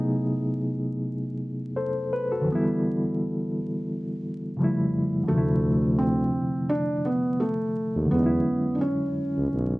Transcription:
Already playing: reed electric piano C3 F#3 A3 B3 D#4 E4 G#4
1.76 reed electric piano A4 C5
2.13 reed electric piano B4
2.32 reed electric piano F#4 A4
2.41 reed electric piano D3 E3
2.48 reed electric piano F3 B3
2.55 reed electric piano G3 E4
4.57 reed electric piano C#3 F3 G3
4.62 reed electric piano A3 E4
5.24 reed electric piano D3 F3
5.28 tuba D2, felt piano A3, reed electric piano A3
5.34 reed electric piano C3 E4
5.99 felt piano C4
6.69 felt piano D4
7.05 felt piano B3
7.40 felt piano A3
7.96 tuba D#2
8.06 reed electric piano D3 F#3
8.11 tuba E2, reed electric piano G#3, felt piano B3
8.16 reed electric piano C#4 D#4
8.26 reed electric piano E4
8.75 felt piano D4
8.81 felt piano C#4
9.37 tuba C#2
9.53 tuba B1

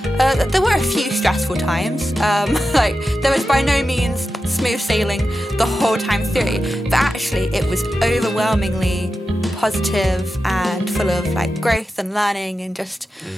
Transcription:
Already playing: fm electric piano G#3 F4 C5 G5
0.04 fingered electric bass G1, clean electric guitar G#3, lead electric guitar A#4, closed hi-hat
0.34 fingered electric bass G#1, clean electric guitar C4, lead electric guitar G#4, kick, closed hi-hat
0.49 muted clean electric guitar stroke, closed hi-hat
0.65 fingered electric bass F1, lead electric guitar G4, closed hi-hat
0.80 clean electric guitar A#3, closed hi-hat
0.95 lead electric guitar C5, muted clean electric guitar stroke, snare, closed hi-hat
1.11 clean electric guitar G#3
1.25 fingered electric bass D2, clean electric guitar G#3, closed hi-hat
1.54 fingered electric bass D#2, fm electric piano D#3 A#3 D#4 F4 D#5, clean electric guitar D#4, closed hi-hat
1.86 muted clean electric guitar stroke, closed hi-hat
2.01 fingered electric bass D#2, clean electric guitar C4
2.16 snare, closed hi-hat
2.46 fingered electric bass A#1, clean electric guitar C4, lead electric guitar A#4, closed hi-hat
2.77 fingered electric bass D#2, clean electric guitar D#4, lead electric guitar G#4, kick, closed hi-hat
2.93 muted clean electric guitar stroke
3.07 fingered electric bass A#1, kick, closed hi-hat
3.22 clean electric guitar C4, closed hi-hat
3.37 lead electric guitar A#4, muted clean electric guitar stroke, snare, closed hi-hat
3.53 fingered electric bass C2, clean electric guitar A#3
3.68 fingered electric bass D#2, clean electric guitar G#3, kick, closed hi-hat
3.83 fingered electric bass E2
3.97 fingered electric bass F2, clean electric guitar F3, fm electric piano G#3 F4 C5 G5, kick, closed hi-hat
4.29 muted clean electric guitar stroke, closed hi-hat
4.44 fingered electric bass F2, clean electric guitar G#3
4.59 snare, closed hi-hat
4.89 fingered electric bass D#2, clean electric guitar G#3, lead electric guitar A#4, closed hi-hat
5.19 fingered electric bass F2, clean electric guitar C4, lead electric guitar G#4, kick, closed hi-hat
5.35 muted clean electric guitar stroke, closed hi-hat
5.50 fingered electric bass C2, lead electric guitar G4, closed hi-hat
5.65 clean electric guitar A#3, closed hi-hat
5.80 fm electric piano G#3 F4 G4 C5, lead electric guitar C5, muted clean electric guitar stroke, snare, closed hi-hat
5.95 clean electric guitar G#3
6.10 fingered electric bass A1, clean electric guitar G#3, closed hi-hat
6.39 fingered electric bass A#1, fm electric piano A#2 G#3 D#4 F4 A#4, clean electric guitar A#3, closed hi-hat
6.71 muted clean electric guitar stroke, closed hi-hat
6.86 fingered electric bass A#1, clean electric guitar C4
7.01 snare, closed hi-hat
7.32 fingered electric bass G#1, clean electric guitar C4, lead electric guitar A#4, closed hi-hat
7.62 fingered electric bass A#1, clean electric guitar D#4, lead electric guitar G#4, kick, closed hi-hat
7.77 muted clean electric guitar stroke, closed hi-hat
7.92 fingered electric bass F1, lead electric guitar G4, closed hi-hat
8.07 clean electric guitar C4, closed hi-hat
8.22 lead electric guitar C5, muted clean electric guitar stroke, snare, closed hi-hat
8.38 clean electric guitar A#3
8.52 fingered electric bass E1, clean electric guitar G#3, kick, closed hi-hat
8.82 fingered electric bass F2, clean electric guitar F3, fm electric piano G#3 F4 G4 C5, kick, closed hi-hat
9.13 muted clean electric guitar stroke, closed hi-hat
9.29 fingered electric bass F2, clean electric guitar G#3
9.43 snare, closed hi-hat
9.74 fingered electric bass D#2, clean electric guitar G#3, lead electric guitar G4, closed hi-hat
10.04 fingered electric bass F2, clean electric guitar C4, kick, closed hi-hat
10.19 muted clean electric guitar stroke, closed hi-hat
10.34 fingered electric bass C2, closed hi-hat
10.50 clean electric guitar A#3, closed hi-hat
10.64 fm electric piano G3 F4 G4 C5, muted clean electric guitar stroke, snare, closed hi-hat
10.71 fm electric piano G#3
10.80 clean electric guitar G#3
10.95 fingered electric bass D2, clean electric guitar G#3, lead electric guitar C5, closed hi-hat
11.24 fingered electric bass D#2, fm electric piano D#3 G3 D#4 F4 A#4, clean electric guitar D#4, closed hi-hat
11.56 muted clean electric guitar stroke, closed hi-hat
11.71 fingered electric bass D#2, clean electric guitar C4

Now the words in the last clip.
uh, there were a few stressful times. Um, like there was by no means smooth sailing the whole time through, but actually, it was overwhelmingly positive and full of like growth and learning and just